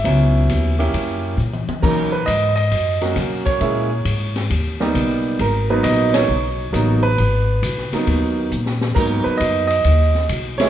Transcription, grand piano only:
X:1
M:4/4
L:1/8
Q:"Swing" 1/4=135
K:G#m
V:1 name="Grand piano"
e3 z4 z | A B d d3 z c- | c3 z4 z | A B d c3 z B- |
B3 z4 z | A B d d3 z c |]
V:2 name="Grand piano"
[F,B,CE]3 [A,CE=G]3 z2 | [F,A,CD] z4 [F,A,CF]3 | [G,A,CE] z4 [=G,A,B,D]3 | z [F,A,B,D]3 z2 [F,A,B,D] z |
z3 [F,A,B,D]3 z2 | [F,A,B,D]3 z4 [G,=A,CE] |]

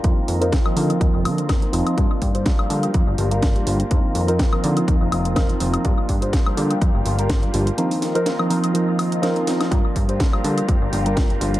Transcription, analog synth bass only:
X:1
M:4/4
L:1/16
Q:"Swing 16ths" 1/4=124
K:Gm
V:1 name="Analog synth bass" clef=bass
F,, z F,,2 z2 D, z E,, F,,, D,2 F,, z F,,, z | G,, z G,,2 z2 D, z F,, G,,, G,,,3 G,, G,,, z | F,, z F,,2 z2 D, z E,, F,,, F,,,3 F,, F,,, z | G,, z G,,2 z2 D, z F,, G,,, G,,,3 G,, G,,, z |
z16 | G,, z G,,2 z2 D, z F,, G,,, G,,,3 G,, G,,, z |]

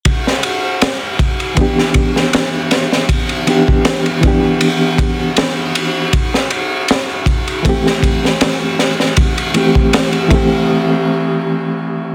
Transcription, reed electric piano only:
X:1
M:4/4
L:1/8
Q:"Swing 16ths" 1/4=79
K:Em
V:1 name="Reed electric piano"
z4 [E,B,DG]4- | [E,B,DG] [E,B,DG]2 [E,B,DG]4- [E,B,DG] | z4 [E,A,CG]4- | [E,A,CG] [E,A,CG]2 [E,A,CG]4- [E,A,CG] |]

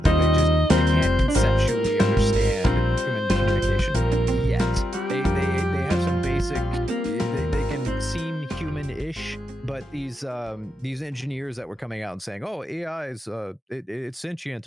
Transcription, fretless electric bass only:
X:1
M:4/4
L:1/16
Q:1/4=92
K:Bbmix
V:1 name="Fretless electric bass" clef=bass
E,,4 E,,2 F,,, z A,,,2 z2 A,, A,, A,,, z | B,,,2 z2 G,,,2 G,,, z B,,,3 B,,,2 z3 | F,,4 F,,2 G,,, z B,,,2 z2 B,, E,, A,,, z | A,,,2 z2 F,,,2 F,,, z A,,,3 A,,,2 z3 |
B,,,4 F,,2 =A,,, z B,,,2 z2 B,, B,, B,,, z |]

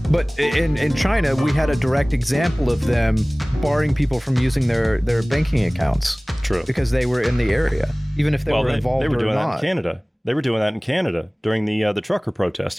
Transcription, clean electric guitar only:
X:1
M:4/4
L:1/16
Q:"Swing 16ths" 1/4=125
K:Dm
V:1 name="Clean electric guitar"
z8 [ABcd]2 z [ABcd]3 z2 | z16 | z16 | z16 |
z16 | z16 |]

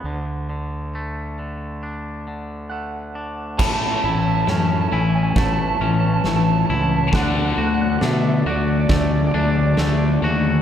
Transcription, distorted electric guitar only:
X:1
M:4/4
L:1/8
Q:1/4=68
K:A
V:1 name="Distorted electric guitar" clef=bass
z8 | [A,,E,A,] [A,,E,] [A,,E,] [A,,E,] [A,,E,] [A,,E,] [A,,E,] [A,,E,] | [D,A,D] [D,A,] [D,A,] [D,A,] [D,A,] [D,A,] [D,A,] [D,A,] |]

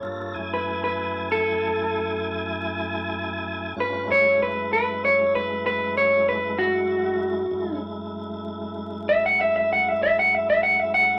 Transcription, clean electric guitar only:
X:1
M:12/8
L:1/16
Q:3/8=64
K:F#m
V:1 name="Clean electric guitar"
c3 B2 B3 A8 z8 | B2 c2 B2 B2 c2 B2 B2 c2 B2 F6- | F2 z8 e f e e f e e f e e f e f2 |]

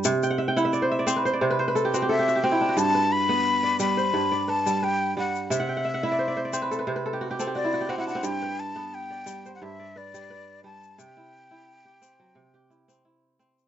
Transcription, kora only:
X:1
M:4/4
L:1/16
Q:"Swing 16ths" 1/4=88
K:Clyd
V:1 name="Kora"
z g/2 f/2 e/2 g/2 f/2 e/2 d/2 c/2 e/2 d/2 c/2 B/2 c/2 d/2 c/2 B/2 c/2 B/2 A/2 G/2 F/2 G/2 A/2 G/2 F/2 G/2 F/2 E/2 D/2 F/2- | F/2 z/2 B3 z d2 c2 d B2 B3 z | e/2 f/2 g/2 f/2 e/2 f/2 e/2 d/2 c/2 d/2 c/2 d/2 c/2 B/2 A/2 B/2 c/2 B/2 A/2 G/2 F/2 G/2 A/2 G/2 F/2 E/2 F/2 G/2 F/2 E/2 D/2 C/2- | C/2 z/2 B3 z d2 c2 d B2 B3 z |
z E3 z G2 F,2 G E2 E3 z |]
V:2 name="Kora" clef=bass
C,2 z E2 z C2 C,2 z C2 z C2 | G,,2 z B,2 z G,2 G,,2 z G,2 z G,2 | C,2 z E2 z C2 C,2 z C2 z C2 | G,,2 z B,2 z G,2 G,,2 z G,2 z G,2 |
C,2 z E2 z C2 C,2 z C2 z C2 |]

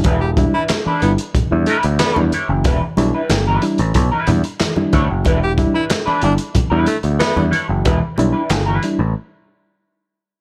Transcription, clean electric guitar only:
X:1
M:4/4
L:1/16
Q:1/4=92
K:Edor
V:1 name="Clean electric guitar"
[G,DEB] z2 [G,DEB] z [G,DEB] z4 [G,DEB] z [G,DEB] z [G,DEc] z | [G,DEB] z2 [G,DEB] z [G,DEB] z3 [G,DEB] z4 [G,DEc] z | [G,DEB] z2 [G,DEB] z [G,DEB] z3 [G,DEB] z2 [G,DEB] z [G,DEc] z | [G,DEB] z2 [G,DEB] z [G,DEB] z8 z2 |]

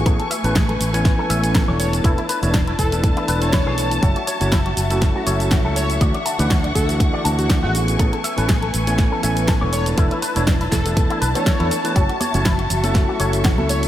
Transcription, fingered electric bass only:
X:1
M:4/4
L:1/16
Q:"Swing 16ths" 1/4=121
K:Emix
V:1 name="Fingered electric bass" clef=bass
A,,, z2 A,,,3 A,,,3 z A,,,3 E,,,3 | E,,, z2 E,,,3 E,,,3 z E,,,3 B,,,3 | F,,, z2 F,,,3 F,,,3 z F,,,3 C,,3 | D,, z2 D,,3 D,,3 z D,,3 A,,,3 |
A,,, z2 A,,,3 A,,,3 z A,,,3 E,,,3 | E,,, z2 E,,,3 E,,,3 z B,,, z2 E,, z2 | F,,, z2 F,,,3 F,,,3 z F,,,3 C,,3 |]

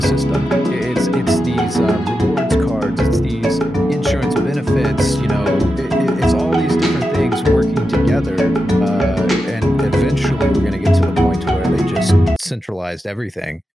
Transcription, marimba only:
X:1
M:4/4
L:1/16
Q:"Swing 16ths" 1/4=97
K:C#phr
V:1 name="Marimba"
[E,B,CG] z2 [E,B,CG] z2 [E,B,CG] z [F,B,EG]3 [F,B,EG]3 [F,B,EG]2 | [E,B,CA] z2 [E,B,CA] z2 [E,B,CA] z [F,B,DA]3 [F,B,DA] z2 [E,B,CG] z | [E,B,CG] z2 [E,B,CG] z2 [E,B,CG] z [F,B,EG]3 [F,B,EG] z2 [F,B,EG] z | [E,B,CA] z2 [E,B,CA] z2 [E,B,CA] z [F,B,DA]3 [F,B,DA] z2 [E,B,CG] z |
[E,B,CG] z2 [E,B,CG] z2 [E,B,CG] z [F,B,EG]3 [F,B,EG] z2 [F,B,EG] z |]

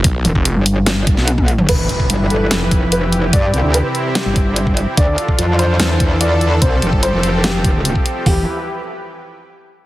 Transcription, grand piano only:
X:1
M:4/4
L:1/8
Q:1/4=146
K:Ephr
V:1 name="Grand piano"
z8 | B3 A3 B z | d z B z G4 | d3 c3 d z |
c z c z G4 | G z6 z |]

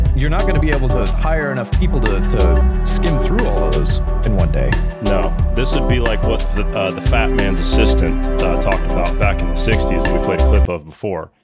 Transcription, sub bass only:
X:1
M:4/4
L:1/16
Q:1/4=90
K:Em
V:1 name="Sub bass" clef=bass
E,,,8 z2 G,,, E,,,3 B,,,2 | E,,,8 E,,,4 E,,, z D,,,2 | D,,,8 z2 G,,, D,,,3 A,,,2 | D,,,8 D,,,4 D,,, z C,,2 |]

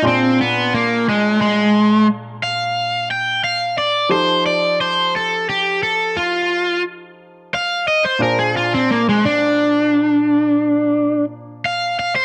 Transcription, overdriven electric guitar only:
X:1
M:12/8
L:1/16
Q:3/8=59
K:Bb
V:1 name="Overdriven electric guitar"
C2 =B,2 _B,2 _A,2 A,4 z2 f4 g2 f2 d2 | c2 d2 c2 A2 G2 A2 F4 z4 f2 e c | B _A F C B, _A, D12 z2 f2 f c |]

